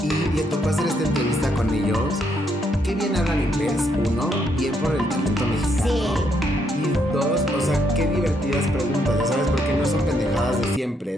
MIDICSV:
0, 0, Header, 1, 7, 480
1, 0, Start_track
1, 0, Key_signature, -2, "minor"
1, 0, Tempo, 526316
1, 576, Time_signature, 4, 2, 24, 8
1, 9816, End_track
2, 0, Start_track
2, 0, Title_t, "Soft synth lead"
2, 0, Program_c, 0, 80
2, 6332, Note_on_c, 0, 72, 108
2, 6557, Note_off_c, 0, 72, 0
2, 6573, Note_on_c, 0, 74, 105
2, 6798, Note_off_c, 0, 74, 0
2, 6815, Note_on_c, 0, 72, 88
2, 7055, Note_on_c, 0, 74, 92
2, 7068, Note_off_c, 0, 72, 0
2, 7536, Note_off_c, 0, 74, 0
2, 8255, Note_on_c, 0, 74, 115
2, 8499, Note_on_c, 0, 72, 100
2, 8513, Note_off_c, 0, 74, 0
2, 8744, Note_on_c, 0, 74, 101
2, 8758, Note_off_c, 0, 72, 0
2, 8983, Note_on_c, 0, 72, 88
2, 8996, Note_off_c, 0, 74, 0
2, 9460, Note_off_c, 0, 72, 0
2, 9816, End_track
3, 0, Start_track
3, 0, Title_t, "Synth drone"
3, 0, Program_c, 1, 95
3, 0, Note_on_c, 1, 55, 77
3, 0, Note_on_c, 1, 62, 77
3, 0, Note_on_c, 1, 67, 72
3, 0, Note_on_c, 1, 70, 91
3, 2458, Note_off_c, 1, 62, 0
3, 2458, Note_off_c, 1, 67, 0
3, 2458, Note_off_c, 1, 70, 0
3, 2491, Note_on_c, 1, 62, 75
3, 2493, Note_on_c, 1, 48, 85
3, 2493, Note_on_c, 1, 74, 92
3, 4395, Note_off_c, 1, 62, 0
3, 4416, Note_on_c, 1, 60, 77
3, 6298, Note_off_c, 1, 48, 0
3, 6298, Note_off_c, 1, 74, 0
3, 6317, Note_off_c, 1, 60, 0
3, 6342, Note_on_c, 1, 70, 93
3, 6343, Note_on_c, 1, 62, 80
3, 6343, Note_on_c, 1, 67, 81
3, 9816, Note_off_c, 1, 55, 0
3, 9816, Note_off_c, 1, 62, 0
3, 9816, Note_off_c, 1, 67, 0
3, 9816, Note_off_c, 1, 70, 0
3, 9816, End_track
4, 0, Start_track
4, 0, Title_t, "Synth pluck"
4, 0, Program_c, 2, 84
4, 96, Note_on_c, 2, 67, 86
4, 228, Note_off_c, 2, 67, 0
4, 236, Note_on_c, 2, 62, 78
4, 327, Note_off_c, 2, 62, 0
4, 339, Note_on_c, 2, 65, 78
4, 469, Note_off_c, 2, 65, 0
4, 476, Note_on_c, 2, 55, 100
4, 566, Note_off_c, 2, 55, 0
4, 577, Note_on_c, 2, 55, 103
4, 656, Note_off_c, 2, 55, 0
4, 716, Note_on_c, 2, 58, 80
4, 812, Note_off_c, 2, 58, 0
4, 819, Note_on_c, 2, 60, 104
4, 942, Note_off_c, 2, 60, 0
4, 955, Note_on_c, 2, 55, 77
4, 1013, Note_off_c, 2, 55, 0
4, 1057, Note_on_c, 2, 62, 80
4, 1181, Note_off_c, 2, 62, 0
4, 1195, Note_on_c, 2, 50, 78
4, 1292, Note_off_c, 2, 50, 0
4, 1298, Note_on_c, 2, 62, 102
4, 1428, Note_off_c, 2, 62, 0
4, 1436, Note_on_c, 2, 58, 82
4, 1527, Note_off_c, 2, 58, 0
4, 1535, Note_on_c, 2, 62, 104
4, 1615, Note_off_c, 2, 62, 0
4, 1675, Note_on_c, 2, 55, 75
4, 1763, Note_off_c, 2, 55, 0
4, 1774, Note_on_c, 2, 55, 79
4, 1900, Note_off_c, 2, 55, 0
4, 1913, Note_on_c, 2, 55, 78
4, 1972, Note_off_c, 2, 55, 0
4, 2015, Note_on_c, 2, 67, 87
4, 2147, Note_off_c, 2, 67, 0
4, 2156, Note_on_c, 2, 62, 78
4, 2247, Note_off_c, 2, 62, 0
4, 2256, Note_on_c, 2, 65, 78
4, 2388, Note_off_c, 2, 65, 0
4, 2395, Note_on_c, 2, 55, 105
4, 2486, Note_off_c, 2, 55, 0
4, 2497, Note_on_c, 2, 55, 103
4, 2575, Note_off_c, 2, 55, 0
4, 2635, Note_on_c, 2, 58, 76
4, 2731, Note_off_c, 2, 58, 0
4, 2736, Note_on_c, 2, 60, 100
4, 2861, Note_off_c, 2, 60, 0
4, 2872, Note_on_c, 2, 55, 78
4, 2931, Note_off_c, 2, 55, 0
4, 2974, Note_on_c, 2, 62, 81
4, 3100, Note_off_c, 2, 62, 0
4, 3114, Note_on_c, 2, 50, 73
4, 3211, Note_off_c, 2, 50, 0
4, 3216, Note_on_c, 2, 62, 106
4, 3348, Note_off_c, 2, 62, 0
4, 3353, Note_on_c, 2, 58, 80
4, 3445, Note_off_c, 2, 58, 0
4, 3455, Note_on_c, 2, 62, 102
4, 3535, Note_off_c, 2, 62, 0
4, 3595, Note_on_c, 2, 55, 77
4, 3684, Note_off_c, 2, 55, 0
4, 3695, Note_on_c, 2, 55, 78
4, 3820, Note_off_c, 2, 55, 0
4, 3835, Note_on_c, 2, 55, 75
4, 3893, Note_off_c, 2, 55, 0
4, 3934, Note_on_c, 2, 67, 84
4, 4067, Note_off_c, 2, 67, 0
4, 4074, Note_on_c, 2, 62, 74
4, 4166, Note_off_c, 2, 62, 0
4, 4175, Note_on_c, 2, 65, 77
4, 4307, Note_off_c, 2, 65, 0
4, 4314, Note_on_c, 2, 55, 103
4, 4405, Note_off_c, 2, 55, 0
4, 4416, Note_on_c, 2, 55, 103
4, 4495, Note_off_c, 2, 55, 0
4, 4554, Note_on_c, 2, 58, 80
4, 4651, Note_off_c, 2, 58, 0
4, 4655, Note_on_c, 2, 60, 103
4, 4780, Note_off_c, 2, 60, 0
4, 4794, Note_on_c, 2, 55, 73
4, 4852, Note_off_c, 2, 55, 0
4, 4897, Note_on_c, 2, 62, 76
4, 5021, Note_off_c, 2, 62, 0
4, 5035, Note_on_c, 2, 50, 74
4, 5131, Note_off_c, 2, 50, 0
4, 5136, Note_on_c, 2, 62, 106
4, 5267, Note_off_c, 2, 62, 0
4, 5275, Note_on_c, 2, 58, 76
4, 5366, Note_off_c, 2, 58, 0
4, 5377, Note_on_c, 2, 62, 108
4, 5455, Note_off_c, 2, 62, 0
4, 5517, Note_on_c, 2, 55, 75
4, 5607, Note_off_c, 2, 55, 0
4, 5618, Note_on_c, 2, 50, 81
4, 5696, Note_off_c, 2, 50, 0
4, 5754, Note_on_c, 2, 53, 74
4, 5851, Note_off_c, 2, 53, 0
4, 5858, Note_on_c, 2, 62, 86
4, 5981, Note_off_c, 2, 62, 0
4, 5995, Note_on_c, 2, 58, 73
4, 6091, Note_off_c, 2, 58, 0
4, 6097, Note_on_c, 2, 60, 75
4, 6221, Note_off_c, 2, 60, 0
4, 6236, Note_on_c, 2, 65, 75
4, 6332, Note_off_c, 2, 65, 0
4, 6340, Note_on_c, 2, 55, 106
4, 6417, Note_off_c, 2, 55, 0
4, 6476, Note_on_c, 2, 58, 75
4, 6572, Note_off_c, 2, 58, 0
4, 6577, Note_on_c, 2, 60, 105
4, 6701, Note_off_c, 2, 60, 0
4, 6717, Note_on_c, 2, 55, 82
4, 6774, Note_off_c, 2, 55, 0
4, 6819, Note_on_c, 2, 62, 80
4, 6942, Note_off_c, 2, 62, 0
4, 6956, Note_on_c, 2, 50, 71
4, 7052, Note_off_c, 2, 50, 0
4, 7057, Note_on_c, 2, 62, 101
4, 7188, Note_off_c, 2, 62, 0
4, 7198, Note_on_c, 2, 58, 85
4, 7288, Note_off_c, 2, 58, 0
4, 7298, Note_on_c, 2, 62, 104
4, 7376, Note_off_c, 2, 62, 0
4, 7435, Note_on_c, 2, 55, 73
4, 7526, Note_off_c, 2, 55, 0
4, 7537, Note_on_c, 2, 55, 78
4, 7661, Note_off_c, 2, 55, 0
4, 7675, Note_on_c, 2, 55, 73
4, 7733, Note_off_c, 2, 55, 0
4, 7777, Note_on_c, 2, 67, 84
4, 7908, Note_off_c, 2, 67, 0
4, 7916, Note_on_c, 2, 62, 77
4, 8007, Note_off_c, 2, 62, 0
4, 8017, Note_on_c, 2, 65, 78
4, 8148, Note_off_c, 2, 65, 0
4, 8154, Note_on_c, 2, 55, 103
4, 8247, Note_off_c, 2, 55, 0
4, 8258, Note_on_c, 2, 55, 105
4, 8336, Note_off_c, 2, 55, 0
4, 8397, Note_on_c, 2, 58, 75
4, 8492, Note_off_c, 2, 58, 0
4, 8498, Note_on_c, 2, 60, 105
4, 8622, Note_off_c, 2, 60, 0
4, 8640, Note_on_c, 2, 55, 80
4, 8695, Note_off_c, 2, 55, 0
4, 8739, Note_on_c, 2, 62, 80
4, 8862, Note_off_c, 2, 62, 0
4, 8876, Note_on_c, 2, 50, 76
4, 8972, Note_off_c, 2, 50, 0
4, 8977, Note_on_c, 2, 62, 105
4, 9108, Note_off_c, 2, 62, 0
4, 9115, Note_on_c, 2, 58, 81
4, 9206, Note_off_c, 2, 58, 0
4, 9217, Note_on_c, 2, 62, 99
4, 9295, Note_off_c, 2, 62, 0
4, 9355, Note_on_c, 2, 55, 81
4, 9446, Note_off_c, 2, 55, 0
4, 9457, Note_on_c, 2, 55, 77
4, 9581, Note_off_c, 2, 55, 0
4, 9596, Note_on_c, 2, 55, 75
4, 9653, Note_off_c, 2, 55, 0
4, 9697, Note_on_c, 2, 67, 85
4, 9816, Note_off_c, 2, 67, 0
4, 9816, End_track
5, 0, Start_track
5, 0, Title_t, "Upright bass"
5, 0, Program_c, 3, 32
5, 94, Note_on_c, 3, 43, 73
5, 413, Note_off_c, 3, 43, 0
5, 576, Note_on_c, 3, 31, 92
5, 676, Note_off_c, 3, 31, 0
5, 951, Note_on_c, 3, 38, 83
5, 1250, Note_off_c, 3, 38, 0
5, 1295, Note_on_c, 3, 31, 90
5, 1613, Note_off_c, 3, 31, 0
5, 1675, Note_on_c, 3, 31, 87
5, 1749, Note_off_c, 3, 31, 0
5, 2016, Note_on_c, 3, 43, 77
5, 2334, Note_off_c, 3, 43, 0
5, 2494, Note_on_c, 3, 36, 98
5, 2595, Note_off_c, 3, 36, 0
5, 2874, Note_on_c, 3, 31, 85
5, 3172, Note_off_c, 3, 31, 0
5, 3214, Note_on_c, 3, 36, 94
5, 3533, Note_off_c, 3, 36, 0
5, 3593, Note_on_c, 3, 36, 84
5, 3668, Note_off_c, 3, 36, 0
5, 3935, Note_on_c, 3, 31, 77
5, 4253, Note_off_c, 3, 31, 0
5, 4414, Note_on_c, 3, 36, 96
5, 4515, Note_off_c, 3, 36, 0
5, 4795, Note_on_c, 3, 31, 83
5, 5092, Note_off_c, 3, 31, 0
5, 5132, Note_on_c, 3, 36, 90
5, 5452, Note_off_c, 3, 36, 0
5, 5513, Note_on_c, 3, 36, 88
5, 5854, Note_on_c, 3, 31, 74
5, 5868, Note_off_c, 3, 36, 0
5, 5956, Note_off_c, 3, 31, 0
5, 6335, Note_on_c, 3, 31, 96
5, 6436, Note_off_c, 3, 31, 0
5, 6716, Note_on_c, 3, 38, 80
5, 7012, Note_off_c, 3, 38, 0
5, 7053, Note_on_c, 3, 31, 90
5, 7373, Note_off_c, 3, 31, 0
5, 7435, Note_on_c, 3, 31, 79
5, 7509, Note_off_c, 3, 31, 0
5, 7776, Note_on_c, 3, 43, 77
5, 8094, Note_off_c, 3, 43, 0
5, 8255, Note_on_c, 3, 31, 96
5, 8356, Note_off_c, 3, 31, 0
5, 8635, Note_on_c, 3, 38, 82
5, 8932, Note_off_c, 3, 38, 0
5, 8975, Note_on_c, 3, 31, 91
5, 9293, Note_off_c, 3, 31, 0
5, 9353, Note_on_c, 3, 31, 84
5, 9428, Note_off_c, 3, 31, 0
5, 9693, Note_on_c, 3, 43, 80
5, 9816, Note_off_c, 3, 43, 0
5, 9816, End_track
6, 0, Start_track
6, 0, Title_t, "Djembe"
6, 6709, Note_on_c, 9, 62, 45
6, 6800, Note_off_c, 9, 62, 0
6, 6958, Note_on_c, 9, 64, 82
6, 6961, Note_on_c, 9, 62, 35
6, 7049, Note_off_c, 9, 64, 0
6, 7052, Note_off_c, 9, 62, 0
6, 7200, Note_on_c, 9, 62, 32
6, 7291, Note_off_c, 9, 62, 0
6, 7428, Note_on_c, 9, 64, 78
6, 7435, Note_on_c, 9, 63, 61
6, 7520, Note_off_c, 9, 64, 0
6, 7526, Note_off_c, 9, 63, 0
6, 8015, Note_on_c, 9, 63, 59
6, 8106, Note_off_c, 9, 63, 0
6, 8164, Note_on_c, 9, 62, 30
6, 8255, Note_off_c, 9, 62, 0
6, 8629, Note_on_c, 9, 63, 58
6, 8630, Note_on_c, 9, 62, 49
6, 8720, Note_off_c, 9, 63, 0
6, 8722, Note_off_c, 9, 62, 0
6, 8872, Note_on_c, 9, 64, 78
6, 8963, Note_off_c, 9, 64, 0
6, 9111, Note_on_c, 9, 62, 33
6, 9202, Note_off_c, 9, 62, 0
6, 9599, Note_on_c, 9, 63, 61
6, 9606, Note_on_c, 9, 64, 77
6, 9690, Note_off_c, 9, 63, 0
6, 9697, Note_off_c, 9, 64, 0
6, 9816, End_track
7, 0, Start_track
7, 0, Title_t, "Drums"
7, 94, Note_on_c, 9, 26, 111
7, 100, Note_on_c, 9, 69, 33
7, 186, Note_off_c, 9, 26, 0
7, 191, Note_off_c, 9, 69, 0
7, 234, Note_on_c, 9, 36, 108
7, 325, Note_off_c, 9, 36, 0
7, 340, Note_on_c, 9, 69, 77
7, 432, Note_off_c, 9, 69, 0
7, 481, Note_on_c, 9, 69, 43
7, 572, Note_off_c, 9, 69, 0
7, 583, Note_on_c, 9, 69, 34
7, 674, Note_off_c, 9, 69, 0
7, 714, Note_on_c, 9, 77, 61
7, 805, Note_off_c, 9, 77, 0
7, 821, Note_on_c, 9, 69, 75
7, 912, Note_off_c, 9, 69, 0
7, 960, Note_on_c, 9, 69, 47
7, 1051, Note_off_c, 9, 69, 0
7, 1058, Note_on_c, 9, 26, 102
7, 1064, Note_on_c, 9, 69, 32
7, 1149, Note_off_c, 9, 26, 0
7, 1155, Note_off_c, 9, 69, 0
7, 1304, Note_on_c, 9, 69, 79
7, 1395, Note_off_c, 9, 69, 0
7, 1433, Note_on_c, 9, 36, 104
7, 1441, Note_on_c, 9, 69, 42
7, 1524, Note_off_c, 9, 36, 0
7, 1532, Note_off_c, 9, 69, 0
7, 1541, Note_on_c, 9, 69, 36
7, 1632, Note_off_c, 9, 69, 0
7, 1773, Note_on_c, 9, 77, 84
7, 1774, Note_on_c, 9, 36, 106
7, 1779, Note_on_c, 9, 69, 75
7, 1864, Note_off_c, 9, 77, 0
7, 1865, Note_off_c, 9, 36, 0
7, 1870, Note_off_c, 9, 69, 0
7, 1919, Note_on_c, 9, 69, 45
7, 2010, Note_off_c, 9, 69, 0
7, 2015, Note_on_c, 9, 26, 109
7, 2021, Note_on_c, 9, 69, 35
7, 2107, Note_off_c, 9, 26, 0
7, 2113, Note_off_c, 9, 69, 0
7, 2259, Note_on_c, 9, 69, 80
7, 2350, Note_off_c, 9, 69, 0
7, 2397, Note_on_c, 9, 69, 47
7, 2488, Note_off_c, 9, 69, 0
7, 2494, Note_on_c, 9, 36, 123
7, 2501, Note_on_c, 9, 69, 34
7, 2586, Note_off_c, 9, 36, 0
7, 2592, Note_off_c, 9, 69, 0
7, 2741, Note_on_c, 9, 69, 75
7, 2832, Note_off_c, 9, 69, 0
7, 2881, Note_on_c, 9, 69, 47
7, 2972, Note_off_c, 9, 69, 0
7, 2978, Note_on_c, 9, 26, 102
7, 2984, Note_on_c, 9, 69, 36
7, 3069, Note_off_c, 9, 26, 0
7, 3075, Note_off_c, 9, 69, 0
7, 3221, Note_on_c, 9, 69, 84
7, 3313, Note_off_c, 9, 69, 0
7, 3362, Note_on_c, 9, 69, 45
7, 3453, Note_off_c, 9, 69, 0
7, 3464, Note_on_c, 9, 69, 35
7, 3555, Note_off_c, 9, 69, 0
7, 3694, Note_on_c, 9, 36, 111
7, 3704, Note_on_c, 9, 69, 81
7, 3785, Note_off_c, 9, 36, 0
7, 3795, Note_off_c, 9, 69, 0
7, 3843, Note_on_c, 9, 69, 47
7, 3934, Note_off_c, 9, 69, 0
7, 3939, Note_on_c, 9, 26, 104
7, 3945, Note_on_c, 9, 69, 34
7, 4030, Note_off_c, 9, 26, 0
7, 4036, Note_off_c, 9, 69, 0
7, 4073, Note_on_c, 9, 36, 113
7, 4164, Note_off_c, 9, 36, 0
7, 4182, Note_on_c, 9, 69, 79
7, 4273, Note_off_c, 9, 69, 0
7, 4320, Note_on_c, 9, 69, 48
7, 4411, Note_off_c, 9, 69, 0
7, 4422, Note_on_c, 9, 69, 34
7, 4513, Note_off_c, 9, 69, 0
7, 4556, Note_on_c, 9, 77, 55
7, 4647, Note_off_c, 9, 77, 0
7, 4663, Note_on_c, 9, 69, 79
7, 4754, Note_off_c, 9, 69, 0
7, 4800, Note_on_c, 9, 69, 44
7, 4892, Note_off_c, 9, 69, 0
7, 4895, Note_on_c, 9, 26, 97
7, 4901, Note_on_c, 9, 69, 36
7, 4986, Note_off_c, 9, 26, 0
7, 4992, Note_off_c, 9, 69, 0
7, 5143, Note_on_c, 9, 69, 78
7, 5235, Note_off_c, 9, 69, 0
7, 5274, Note_on_c, 9, 36, 108
7, 5281, Note_on_c, 9, 69, 44
7, 5365, Note_off_c, 9, 36, 0
7, 5372, Note_off_c, 9, 69, 0
7, 5383, Note_on_c, 9, 69, 34
7, 5474, Note_off_c, 9, 69, 0
7, 5614, Note_on_c, 9, 77, 73
7, 5615, Note_on_c, 9, 36, 112
7, 5620, Note_on_c, 9, 69, 81
7, 5706, Note_off_c, 9, 36, 0
7, 5706, Note_off_c, 9, 77, 0
7, 5711, Note_off_c, 9, 69, 0
7, 5760, Note_on_c, 9, 69, 45
7, 5851, Note_off_c, 9, 69, 0
7, 5856, Note_on_c, 9, 26, 103
7, 5862, Note_on_c, 9, 69, 36
7, 5947, Note_off_c, 9, 26, 0
7, 5953, Note_off_c, 9, 69, 0
7, 6101, Note_on_c, 9, 69, 80
7, 6192, Note_off_c, 9, 69, 0
7, 6239, Note_on_c, 9, 69, 47
7, 6331, Note_off_c, 9, 69, 0
7, 6335, Note_on_c, 9, 36, 126
7, 6344, Note_on_c, 9, 69, 33
7, 6426, Note_off_c, 9, 36, 0
7, 6435, Note_off_c, 9, 69, 0
7, 6581, Note_on_c, 9, 69, 77
7, 6672, Note_off_c, 9, 69, 0
7, 6720, Note_on_c, 9, 69, 43
7, 6811, Note_off_c, 9, 69, 0
7, 6819, Note_on_c, 9, 26, 92
7, 6825, Note_on_c, 9, 69, 34
7, 6910, Note_off_c, 9, 26, 0
7, 6916, Note_off_c, 9, 69, 0
7, 7064, Note_on_c, 9, 69, 76
7, 7155, Note_off_c, 9, 69, 0
7, 7202, Note_on_c, 9, 69, 43
7, 7293, Note_off_c, 9, 69, 0
7, 7305, Note_on_c, 9, 69, 34
7, 7396, Note_off_c, 9, 69, 0
7, 7535, Note_on_c, 9, 36, 112
7, 7543, Note_on_c, 9, 69, 79
7, 7626, Note_off_c, 9, 36, 0
7, 7634, Note_off_c, 9, 69, 0
7, 7682, Note_on_c, 9, 69, 42
7, 7773, Note_off_c, 9, 69, 0
7, 7778, Note_on_c, 9, 26, 102
7, 7784, Note_on_c, 9, 69, 35
7, 7869, Note_off_c, 9, 26, 0
7, 7875, Note_off_c, 9, 69, 0
7, 7913, Note_on_c, 9, 36, 107
7, 8004, Note_off_c, 9, 36, 0
7, 8023, Note_on_c, 9, 69, 83
7, 8114, Note_off_c, 9, 69, 0
7, 8160, Note_on_c, 9, 69, 47
7, 8251, Note_off_c, 9, 69, 0
7, 8261, Note_on_c, 9, 69, 32
7, 8352, Note_off_c, 9, 69, 0
7, 8391, Note_on_c, 9, 77, 61
7, 8482, Note_off_c, 9, 77, 0
7, 8499, Note_on_c, 9, 69, 75
7, 8590, Note_off_c, 9, 69, 0
7, 8636, Note_on_c, 9, 69, 46
7, 8727, Note_off_c, 9, 69, 0
7, 8733, Note_on_c, 9, 26, 100
7, 8739, Note_on_c, 9, 69, 31
7, 8824, Note_off_c, 9, 26, 0
7, 8830, Note_off_c, 9, 69, 0
7, 8981, Note_on_c, 9, 69, 78
7, 9072, Note_off_c, 9, 69, 0
7, 9112, Note_on_c, 9, 36, 102
7, 9120, Note_on_c, 9, 69, 42
7, 9203, Note_off_c, 9, 36, 0
7, 9211, Note_off_c, 9, 69, 0
7, 9222, Note_on_c, 9, 69, 35
7, 9313, Note_off_c, 9, 69, 0
7, 9453, Note_on_c, 9, 36, 97
7, 9456, Note_on_c, 9, 77, 77
7, 9462, Note_on_c, 9, 69, 73
7, 9544, Note_off_c, 9, 36, 0
7, 9547, Note_off_c, 9, 77, 0
7, 9553, Note_off_c, 9, 69, 0
7, 9601, Note_on_c, 9, 69, 43
7, 9693, Note_off_c, 9, 69, 0
7, 9698, Note_on_c, 9, 26, 103
7, 9704, Note_on_c, 9, 69, 32
7, 9789, Note_off_c, 9, 26, 0
7, 9795, Note_off_c, 9, 69, 0
7, 9816, End_track
0, 0, End_of_file